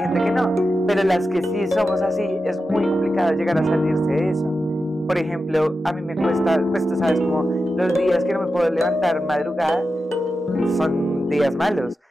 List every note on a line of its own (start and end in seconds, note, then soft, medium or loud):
0.00 0.11 G#4 medium
0.00 0.13 F5 medium
0.00 0.13 F#5 medium
0.00 0.12 G#5 medium
0.05 0.16 F3 medium
0.05 2.67 C#4 medium
0.12 2.68 F#3 medium
0.12 2.68 D#4 medium
0.16 2.72 A#4 medium
0.16 2.70 F5 medium
0.57 1.45 F#4 medium
1.44 1.71 A#4 medium
1.71 1.86 C#5 medium
1.87 6.17 D#5 medium
2.70 3.58 G3 medium
2.70 3.59 C#4 medium
2.70 3.60 D#4 medium
2.75 3.60 F4 medium
2.75 2.83 A4 medium
2.83 3.64 A#4 medium
3.52 6.13 D#3 medium
3.52 6.14 G#3 medium
3.58 6.15 B3 medium
3.58 6.17 D#4 medium
3.64 6.18 F#4 medium
3.64 6.20 A#4 medium
6.17 7.05 G3 medium
6.17 7.06 C4 medium
6.17 7.07 E4 medium
6.22 7.08 F4 medium
6.22 7.09 A4 medium
7.00 10.47 F#3 medium
7.00 10.49 B3 medium
7.07 10.51 D#4 medium
7.07 10.52 E4 medium
7.07 7.92 B4 medium
7.14 7.19 F#4 medium
7.21 10.57 G#4 medium
7.89 7.94 C5 medium
7.95 8.84 C#5 medium
8.81 9.70 D#5 loud
9.69 10.13 B4 medium
10.11 11.94 A#4 medium
10.48 11.94 F#3 medium
10.48 10.61 A3 soft
10.55 11.94 A#3 medium
10.55 11.94 C#4 medium
10.55 11.94 F4 medium
10.62 11.94 G#4 medium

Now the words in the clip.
gente que no, pero las que sí somos así, es muy complicado llegar a salirse de eso. Por ejemplo, a mí me cuesta, pues tú sabes, como los días que no me puedo levantar madrugada, son días malos,